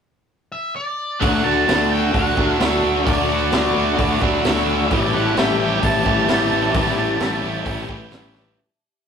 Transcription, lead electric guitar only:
0.52 E5
0.76 D5
1.20 F#5
1.44 A5
1.91 G5
2.15 F#5
2.60 E5
3.05 D5
4.22 E5
4.92 D5
5.14 F#5
5.38 G5
5.60 G5
5.84 A5

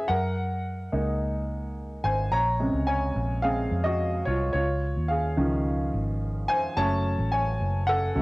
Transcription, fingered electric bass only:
0.09 F#2
0.93 C#2
2.04 G#1
2.31 A#1
2.74 C#2
3.16 A#1
3.71 F2
4.27 C2
4.54 C#2
4.96 D#2
5.38 C#2
5.94 G#1
6.77 F#1
7.19 A1
7.61 F#1
8.16 C#2

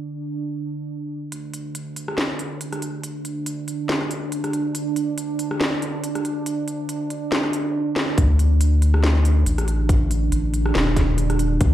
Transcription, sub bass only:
1.32 D2
2.18 F1
2.82 D2
3.68 A1
4.11 D2
4.75 D2
5.61 F1
6.25 D2
7.11 D2
8.18 D2
9.46 A1
10.32 A1
10.75 D#1
11.61 D2

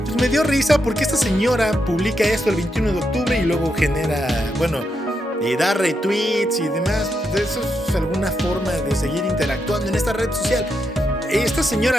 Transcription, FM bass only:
Already playing: A#1
0.19 G#1
0.45 G#1
0.70 G#1
0.96 G#1
1.22 G#1
1.47 G#1
1.73 G#1
1.99 A#1
2.24 G#1
2.50 G#1
2.76 C#2
3.01 C#2
3.27 C#2
3.53 C#2
3.78 C#2
4.04 D#2
4.29 C#2
4.55 C#2
6.86 G#1
7.24 G#1
7.37 G#1
7.63 A#1
7.88 G#1
8.14 F#1
8.39 G#1
8.65 F#1
8.91 G#1
9.29 G#1
9.42 G#1
9.68 A#1
9.93 G#1
10.19 F#1
10.45 G#1
10.70 B1
10.96 C#2
11.35 C#2
11.47 C#2
11.73 D#2

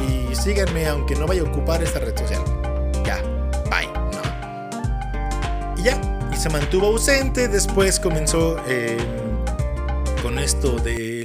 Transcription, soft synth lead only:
Already playing: D#5
0.09 D#5
0.20 D5
0.56 C5
0.68 A#4
1.16 A4
1.28 A#4
1.57 C5
2.17 D#5
2.47 D5
2.94 C5
3.36 D5
3.66 D#5
4.25 F5
4.79 A5
4.85 G5
5.44 F5
5.74 G5
7.81 D#5
8.41 D5
8.94 D5
9.00 C5
9.48 D#5
9.60 D5
10.08 C5
10.20 A#4
10.67 A4
10.79 A#4

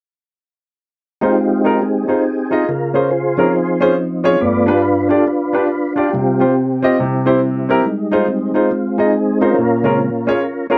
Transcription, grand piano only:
1.21 D#4 F4 G#4 C5
1.64 D#4 F4 G#4 A#4
2.08 D#4 F4 G#4 C5
2.51 D#4 F4 G#4 D#5
2.69 C#3
2.94 C#4 F4 G#4 C5
3.38 C#4 F4 G#4 A#4
3.81 C#4 F4 G#4 C5
4.24 C#4 F4 G#4 C#5
4.41 G2
4.66 D4 F4 G4 B4
5.09 D4 F4 G4 D5
5.53 D4 F4 G4 B4
5.96 D4 F4 G4 D5
6.14 C3
6.40 C4 F4 G4 C5
6.82 C4 F4 G4 D#5
7.00 C3
7.26 C4 E4 G4 C5
7.69 C4 E4 G4 A#4
8.12 D#4 F4 G#4 C5
8.54 D#4 F4 G#4 C5
8.98 D#4 F4 G#4 D#5
9.41 D#4 F4 G#4 C5
9.58 A#2
9.84 C#4 F4 G#4 A#4
10.27 C#4 F4 G#4 C#5
10.70 C#4 F4 G#4 A#4

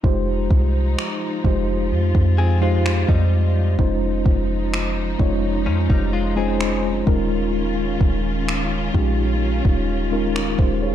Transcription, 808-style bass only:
0.04 F1
0.51 C2
1.44 F1
1.91 F2
2.15 F2
3.09 F2
3.79 F1
4.26 F1
5.19 F1
5.66 F2
5.90 F1
7.07 D#1
8.01 D#1
8.95 A#1
9.65 D#1
10.59 D#1

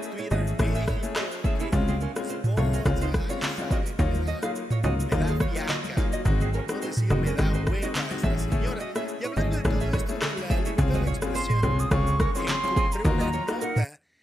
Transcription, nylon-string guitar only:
0.19 E4 C#5
0.31 F#4 D#5
0.75 G#4 E5
0.88 E4 C#5
1.16 G#4 D#5
1.45 G#4 E5
1.60 E4 C#5
1.88 C4 G#4
2.01 C#4 A#4
2.29 F4 C5
2.58 F4 C#5
2.73 C#4 A#4
3.02 D#4 C5
3.30 F4 C#5
3.71 F#4 D#5
3.99 F4 C#5
4.28 F#4 D#5
4.43 G#4 F5
4.71 F4 C#5
4.84 F#4 D#5
5.28 G#4 F5
5.41 F4 C#5
5.69 F#4 D#5
5.97 G#4 F5
6.13 F#4 D#5
6.41 C4 G#4
6.54 C#4 A#4
6.82 D#4 C5
7.11 F#4 D#5
7.26 C#4 A#4
7.55 D#4 C5
7.83 F#4 D#5
8.24 G#4 E5
8.52 E4 C#5
8.81 F#4 D#5
8.96 G#4 E5
9.24 E4 C#5
9.37 F#4 D#5
9.81 G#4 E5
9.94 E4 C#5
10.22 G#4 D#5
10.50 G#4 E5
10.66 E4 C#5
10.94 F#4 D#5
11.07 F4 C#5
11.35 F4 C5
12.20 C#4 A#4
12.77 C4 G#4
13.21 F#4 D#5
13.33 F4 C#5
13.62 D#4 A#4

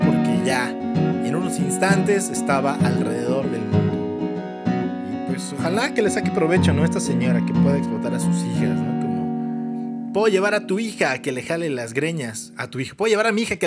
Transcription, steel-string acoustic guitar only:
0.01 D#3 F#3 A#3 C#4 F#4
0.33 F#3 A#3 C#4 F#4
0.48 A#3 C#4 F#4
0.80 A#3 C#4 F#4
0.94 D#3 F#3 A#3 C#4 F#4
1.12 A#3 C#4 F#4
1.41 A#3 C#4 F#4
1.58 F#3 A#3 C#4 F#4
1.88 D#3 F#3 A#3 C#4 F#4
2.02 A#3 C#4 F#4
2.34 A#3 C#4 F#4
2.49 F#3 A#3 C#4 F#4
2.79 G#2 D#3 F#3 B3 D#4 G#4
2.96 F#3 B3 D#4 G#4
3.25 F#3 B3 D#4 G#4
3.41 F#3 B3 D#4 G#4
3.72 G#2 D#3 F#3 B3 D#4 G#4
3.89 F#3 B3 D#4 G#4
4.19 F#3 B3 D#4 G#4
4.35 F#3 B3 D#4 G#4
4.65 B2 F#3 B3 C#4 F#4
4.81 B3 C#4 F#4
5.11 B3 C#4 F#4
5.28 F#3 B3 C#4 F#4
5.58 B2 F#3 B3 C#4 F#4
5.73 B3 C#4 F#4
6.06 B3 C#4 F#4
6.23 F#3 B3 C#4 F#4
6.55 F#2 C#3 F3 A#3 C#4 A#4
6.71 F3 A#3 C#4 A#4
7.05 F3 A#3 C#4 A#4
7.22 F3 A#3 C#4 A#4
7.54 F#2 C#3 F3 A#3 C#4 A#4
7.70 F3 A#3 C#4 A#4
8.05 F3 A#3 C#4 A#4
8.21 F3 A#3 C#4 A#4
8.54 D#3 F#3 A#3
8.58 C#4 F#4

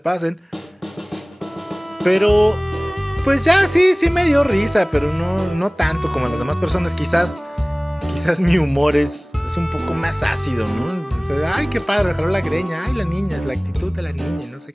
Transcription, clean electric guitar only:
2.72 E4 G4 B4
3.61 E4 G4 B4
4.49 E4 G4 B4
5.37 E4 G4 B4
5.61 muted clean electric guitar stroke
6.25 A3 D4 F#4
7.13 A3 D4 F#4
8.02 A3 D4 F#4
8.90 A3 D4 F#4
9.14 muted clean electric guitar stroke
9.78 B3 E4 G4
10.66 B3 E4 G4
11.55 B3 E4 G4
12.43 B3 E4 G4
12.66 muted clean electric guitar stroke
13.31 A3 D4 F#4
14.19 A3 D4 F#4

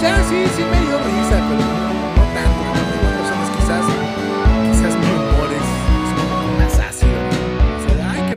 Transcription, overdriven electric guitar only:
Already playing: A2 E3 A3 C#4 E4
0.15 E3 A3 C#4 E4
0.30 A3 C#4 E4
0.45 A2 E3 A3 C#4 E4
0.73 E3 A3 C#4 E4
0.88 A3 C#4 E4
1.02 D3 A3 D4 F#4
1.16 A3 D4 F#4
1.30 D3 A3 D4 F#4
1.58 D3 A3 D4 F#4
1.73 A3 D4 F#4
1.88 D3 A3 D4 F#4
2.01 A3 D4 F#4
2.15 E3 B3 E4 G#4
2.44 E3 B3 E4 G#4
2.58 B3 E4 G#4
2.72 E3 B3 E4 G#4
3.02 G3 A3 D4 G4
3.16 A3 D4 G4
3.45 A3 D4 G4
3.59 G3 A3 D4 G4
3.88 G3 A3 D4 G4
4.02 A3 D4 G4
4.16 G3 A3 D4 G4
4.30 A3 D4 G4
4.45 A2 E3 A3 C#4 E4
4.73 E3 A3 C#4 E4
4.87 A3 C#4 E4
5.01 A2 E3 A3 C#4 E4
5.29 E3 A3 C#4 E4
5.44 A3 C#4 E4
5.59 B2 D#3 F#3 B3 D#4
5.73 F#3 B3 D#4
5.88 D#3 F#3 B3 D#4
6.16 B2 D#3 F#3 B3 D#4
6.30 F#3 B3 D#4
6.44 D#3 F#3 B3 D#4
6.58 F#3 B3 D#4
7.01 B2 F#3 B3
7.60 D3 A3 D4
7.88 B2 F#3
8.16 F#3 C#4 F#4

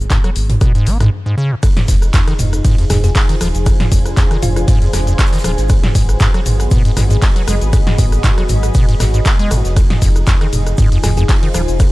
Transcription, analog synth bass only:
0.36 G#1
0.87 G#1
1.88 F1
2.39 F1
2.90 F1
3.41 D#1
3.55 F1
3.92 F1
4.43 F1
4.93 F1
5.44 D#1
5.58 G#1
5.95 G#1
6.46 G#1
6.97 G#1
7.48 F#1
7.61 G#1
7.99 G#1
8.49 G#1
9.00 G#1
9.51 G#1
9.65 F1
10.02 F1
10.53 F1
11.04 F1
11.54 D#1
11.68 F1

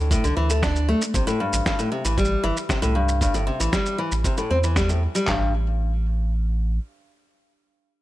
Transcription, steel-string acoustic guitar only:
0.11 A2
0.24 D3
0.37 E3
0.50 A3
0.63 D4
0.89 A3
1.14 C3
1.27 A2
1.40 G2
1.66 G2
1.79 A2
1.92 C3
2.05 E3
2.18 G3
2.44 E3
2.69 C3
2.82 A2
2.95 G2
3.21 G2
3.34 A2
3.47 C3
3.60 E3
3.73 G3
3.98 E3
4.24 C3
4.38 A2
4.51 C4
4.64 E3
4.76 G3
4.89 A2
5.15 G3
5.28 G2

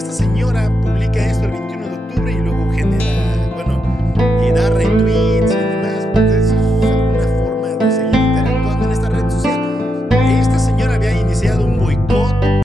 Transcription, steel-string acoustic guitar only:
Already playing: A2 E3 A3 C4 E4
0.20 A2
0.53 C4
0.86 A3
1.18 F3 C4
1.52 F4
1.86 C4
2.17 A2
2.51 C4
2.83 G3
3.00 A3
3.16 F3 C4
3.51 F4
3.84 C4
4.16 A2
4.50 E4
4.83 A3
5.15 E3 E4
5.82 A3
6.15 A2
6.49 C4
6.82 A3
7.13 E3 C4
7.81 A3
8.13 A2
8.47 C4
8.81 A3
9.12 F3 C4
9.80 A3
10.11 A2
10.45 C4
10.79 A3
11.11 F3
11.44 B2
11.77 A2
12.10 G2
12.43 D4

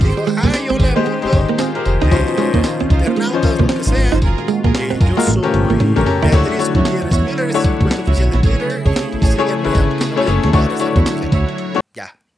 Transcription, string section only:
0.01 G4 G#4 C5
0.43 G4 G#4 C5
0.80 G4 G#4 C5
1.75 G4 G#4 C5
2.01 G4 G#4 C5
2.11 D#4 F4 C5
2.54 D#4 F4 C5
2.90 D#4 F4 C5
3.86 D#4 F4 C5
4.12 D#4 F4 C5
4.22 F4 G#4 A#4
4.64 F4 G#4 A#4
5.01 F4 G#4 A#4
5.96 C#4 G4 A#4
6.22 C#4 G4 A#4
6.32 E4 F#4 C#5
6.75 E4 F#4 C#5
7.11 E4 F#4 C#5
8.06 E4 F#4 C#5
8.33 E4 F#4 C#5
8.42 G#4 A4 C#5
8.85 G#4 A4 C#5
9.22 G#4 A4 C#5
10.17 G#4 A4 C#5
10.43 G#4 A4 C#5
10.53 E4 F#4 C#5
10.95 E4 F#4 C#5
11.32 E4 F#4 C#5

